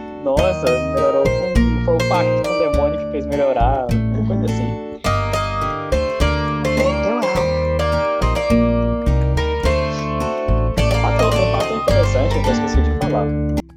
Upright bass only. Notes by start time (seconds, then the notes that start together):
0.37 D#2
1.25 A#1
1.55 A#1
2.73 D2
3.60 A1
3.89 A1
5.06 G1
5.92 D2
6.20 D2
7.35 D#2
8.21 A#1
8.50 A#1
9.06 C2
9.35 D2
9.63 D2
10.48 A1
10.77 A1
11.89 G1
12.74 D2
13.02 D2